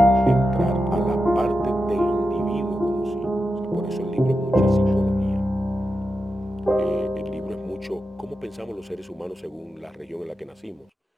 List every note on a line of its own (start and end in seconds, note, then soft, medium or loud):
0.00 4.49 C2 soft
0.00 1.97 F5 medium
0.26 0.78 C3 soft
0.59 1.11 F3 soft
0.93 1.46 G#3 soft
1.25 1.82 F4 soft
1.60 2.20 G#3 soft
1.98 2.62 F4 soft
2.39 3.06 G#3 soft
2.80 3.52 F4 soft
3.24 3.99 G#3 soft
3.72 4.40 F3 soft
4.18 4.55 C3 soft
4.53 8.66 C2 soft
4.53 8.66 G2 soft
4.53 6.66 C5 soft
6.66 10.26 G4 soft
6.66 10.27 C5 soft
6.70 10.28 D#5 soft